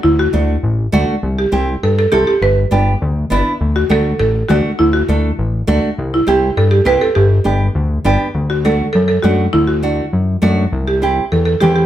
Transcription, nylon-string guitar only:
X:1
M:4/4
L:1/8
Q:1/4=202
K:Dmix
V:1 name="Nylon-string guitar"
z2 [A,DF] z3 [A,DF] z | z2 [CEG] z3 [CEA] z | z2 [B,DG] z3 [B,DE] z | z2 [A,DF] z3 [A,DF] z |
z2 [A,DA] z3 [A,DF] z | z2 [CEG] z3 [CEG] z | z2 [B,DG] z3 [B,DG] z | z2 [A,DF] z3 [A,DF] z |
z2 [A,DF] z3 [A,DF] z | z2 [CEG] z3 [CEG] z |]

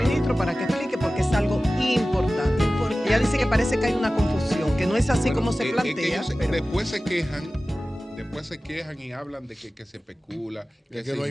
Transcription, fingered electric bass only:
X:1
M:4/4
L:1/16
Q:"Swing 16ths" 1/4=94
K:F#dor
V:1 name="Fingered electric bass" clef=bass
A,,,3 z4 C,, B,,,2 A,,, z2 G,,, z ^E,,, | F,,,2 z A,,,3 F,,,3 z E,,,2 z F,,, z G,,, | A,,,3 z4 C,, B,,,2 A,,, z2 G,,, z ^E,,, | F,,,2 z A,,,3 E,,,3 z F,,,2 z G,,, z D,,, |]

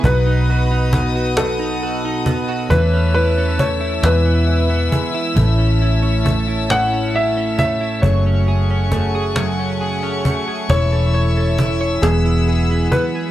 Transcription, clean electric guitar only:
X:1
M:6/8
L:1/16
Q:3/8=45
K:A
V:1 name="Clean electric guitar"
B,, ^D F D B, F2 D F D B, F | E, C E C A, E E, B, E B, G, E | A,, C E C A, E A,, C E C A, E | F, C G C A, G F, C G C A, G |
E, A c A E c E, E G E B, G |]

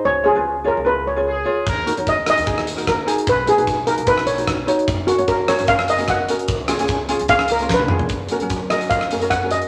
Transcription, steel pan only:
X:1
M:4/4
L:1/8
Q:"Swing 16ths" 1/4=149
K:F#
V:1 name="Steel pan"
c G2 A B c z2 | z2 d d3 A2 | B G2 A B c z2 | z F A c e d f z |
z4 e A B2 | z3 d e2 f d |]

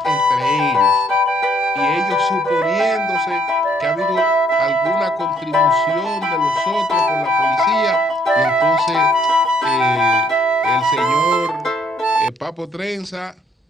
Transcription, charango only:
X:1
M:2/4
L:1/16
Q:1/4=88
K:Em
V:1 name="Charango"
[GBdgb]2 [Bdgb] [Bdb] [GBdgb]2 [Bdgb] [Bdb] | [GBdgb]2 [Bdgb] [Bdb] [GBdgb]2 [Bdgb] [Bdb] | [EGegb]2 [Eegb] [Eeb] [EGegb]2 [Eegb] [Eeb] | [EGegb]2 [Eegb] [Eeb] [EGegb]2 [Eegb] [Eeb] |
[EGegb]2 [Eegb] [Eeb] [EGegb]2 [Eegb] [Eeb] | [EGegb]2 [Eegb] [Eeb] [EGegb]2 [Eegb] [Eeb] | [EGegb]2 [Eegb] [Eeb] [EGegb]2 [Eegb] [Eeb] | [EGegb]2 [Eegb] [Eeb] [EGegb]2 [Eegb] [Eeb] |
[EAcea]2 [EAea] [EAa] [EAcea]2 [EAea] [EAa] |]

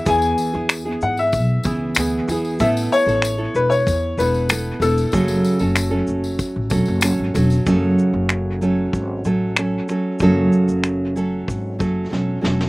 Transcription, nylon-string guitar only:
X:1
M:4/4
L:1/16
Q:1/4=95
K:F#m
V:1 name="Nylon-string guitar"
[E,B,EG]3 [B,EG]2 [B,EG]4- [B,EG] [E,B,EG]2 [E,B,EG]2 [E,B,EG]2 | [A,B,EA]3 [B,EA]2 [B,EA]4- [B,EA] [A,B,EA]2 [A,B,EA]2 [A,B,EA]2 | [F,,C,F,A,CA]3 [F,A,CA]2 [F,A,CA]4- [F,A,CA] [F,A,CA]2 [F,A,CA]2 [F,A,CA]2 | [F,,C,F,A,CA]6 [F,A,CA]4 [F,A,CA]2 [F,A,CA]2 [F,A,CA]2 |
[F,,C,F,A,CA]6 [F,A,CA]4 [F,A,CA]2 [F,A,CA]2 [F,A,CA]2 |]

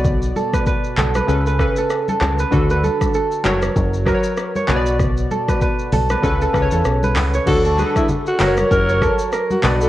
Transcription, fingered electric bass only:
X:1
M:4/4
L:1/16
Q:"Swing 16ths" 1/4=97
K:Bm
V:1 name="Fingered electric bass" clef=bass
B,,,3 z3 B,,,2 C,,3 z3 C,,2 | D,,3 z3 F,,,2 F,,,3 z3 B,,,2- | B,,,3 z3 B,,,2 C,,2 C,, E,, B,,,2 C,,2 | D,,3 z3 F,,,2 F,,,3 z3 B,,,2 |]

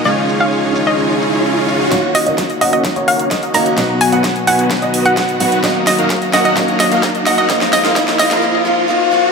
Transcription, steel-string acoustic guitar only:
X:1
M:4/4
L:1/8
Q:1/4=129
K:F#
V:1 name="Steel-string acoustic guitar"
[C,G,CDE]8 | [A,CDF]6- [A,CDF] [A,CDF] | [B,,F,B,DF]6- [B,,F,B,DF] [F,B,DF] | [F,A,DF]4 [F,A,DF]4 |
[E,A,DE]2 [E,A,DE]2 [E,A,DE] [E,A,DE] [E,A,DE] [E,A,DE] |]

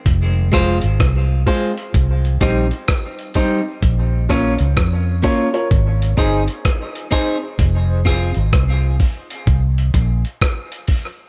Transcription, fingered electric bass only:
X:1
M:4/4
L:1/16
Q:"Swing 16ths" 1/4=64
K:Fm
V:1 name="Fingered electric bass" clef=bass
F,,,3 A,,, C,,2 z2 C,,2 B,,, z4 z | B,,,3 D,, F,,2 z2 A,,,2 G,,, z4 z | F,,,3 A,,, C,,2 z2 C,,2 B,,, z4 z |]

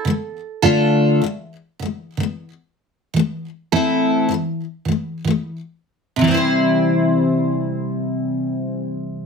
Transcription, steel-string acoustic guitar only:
X:1
M:4/4
L:1/16
Q:1/4=78
K:C
V:1 name="Steel-string acoustic guitar"
[D,A,]2 z [D,A,DFA]3 [D,A,]2 z [D,A,]2 [D,A,]2 z3 | [E,A,]2 z [E,A,CEA]3 [E,A,]2 z [E,A,]2 [E,A,]2 z3 | [C,E,G,CEc]16 |]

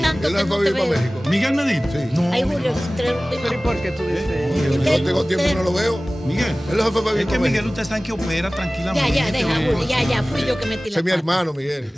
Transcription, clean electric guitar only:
X:1
M:12/8
L:1/8
Q:3/8=66
K:Am
V:1 name="Clean electric guitar"
[A,,E,CE] z2 [E,CE] z2 [A,,E,CE] [E,CE] z [E,CE] [A,,E,CE] z | [D,F,A,D] z2 [F,A,D] z2 [D,F,A,D] [F,A,D] z [F,A,D] [D,F,A,D] z | [A,,E,CE] z2 [E,CE] z2 [A,,E,CE] [E,CE] z [E,CE] [A,,E,CE] z |]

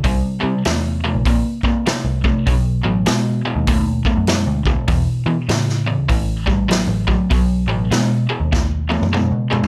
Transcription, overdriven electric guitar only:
X:1
M:4/4
L:1/8
Q:"Swing" 1/4=99
K:Bphr
V:1 name="Overdriven electric guitar" clef=bass
[C,G,] [C,G,] [C,A,] [C,A,] [C,_B,] [C,B,] [C,A,] [C,A,] | [B,,F,] [B,,F,] [B,,^G,] [B,,G,] [B,,A,] [B,,A,] [B,,G,] [B,,G,] | [E,,B,,] [E,,B,,] [E,,^C,] [E,,C,] [A,,E,] [A,,G,] [A,,F,] [A,,F,] | [B,,F,] [B,,F,] [B,,^G,] [B,,G,] [B,,A,] [B,,A,] [B,,G,] [B,,G,] |]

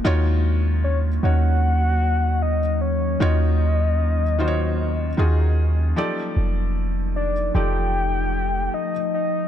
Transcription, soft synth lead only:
X:1
M:4/4
L:1/8
Q:1/4=76
K:Ebm
V:1 name="Soft synth lead"
z2 d g3 e d | e6- e z | z2 =d =g3 e e |]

